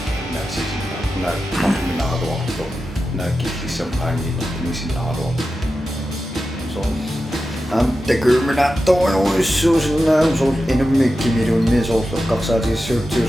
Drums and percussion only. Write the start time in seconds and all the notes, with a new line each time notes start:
0.07 kick, closed hi-hat
0.32 closed hi-hat
0.56 snare, closed hi-hat
0.80 closed hi-hat
1.04 kick, closed hi-hat
1.27 closed hi-hat
1.52 snare, closed hi-hat
1.76 kick, closed hi-hat
2.00 kick, crash
2.24 closed hi-hat
2.48 snare, closed hi-hat
2.72 closed hi-hat
2.95 kick, closed hi-hat
3.20 closed hi-hat
3.44 snare, closed hi-hat
3.68 closed hi-hat
3.93 kick, closed hi-hat
4.17 closed hi-hat
4.40 snare, closed hi-hat
4.65 closed hi-hat
4.89 kick, closed hi-hat
5.14 closed hi-hat
5.38 snare, closed hi-hat
5.62 kick, closed hi-hat
5.86 closed hi-hat
6.11 closed hi-hat
6.35 snare, closed hi-hat
6.59 closed hi-hat
6.83 kick, closed hi-hat
7.07 closed hi-hat
7.32 snare, closed hi-hat
7.56 closed hi-hat
7.80 kick, closed hi-hat
8.05 closed hi-hat
8.29 snare, closed hi-hat
8.53 closed hi-hat
8.76 kick, closed hi-hat
9.01 closed hi-hat
9.25 snare, closed hi-hat
9.49 kick, closed hi-hat
9.73 closed hi-hat
9.97 snare, closed hi-hat
10.21 snare, closed hi-hat
10.45 closed hi-hat
10.69 kick, closed hi-hat
10.94 closed hi-hat
11.18 snare, closed hi-hat
11.42 closed hi-hat
11.67 kick, closed hi-hat
11.91 closed hi-hat
12.16 snare, closed hi-hat
12.40 closed hi-hat
12.64 kick, closed hi-hat
12.87 closed hi-hat
13.11 snare, closed hi-hat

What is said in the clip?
аннаассисиннаак наак парминааралуарто нааккиллиссам qaangiinertu misinnaaraluartu so am takøminaattoriuissuusinnaam soort inummikkimiluunni soort eqqarsaatigissuutsiu